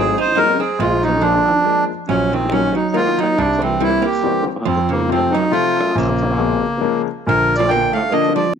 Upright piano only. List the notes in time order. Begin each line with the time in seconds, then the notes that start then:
Already playing: F#3 G#3 C4 D#4
0.36 F#3 G#3 C4 D#4
1.22 F3 G#3 A#3 D4
1.64 F3 G#3 A#3 D4
2.51 D#3 F#3 A#3 D#4
2.93 D#3 F#3 A#3 D#4
3.81 E3 G3 A#3 C4
4.24 E3 G3 A#3 C4
5.09 C3 F3 A3 C4
5.51 C3 F3 A3 C4
6.38 C#3 F3 G#3 A#3
6.81 C#3 F3 G#3 A#3
7.69 D3 F3 A#3 D4
8.13 D3 F3 A#3 D4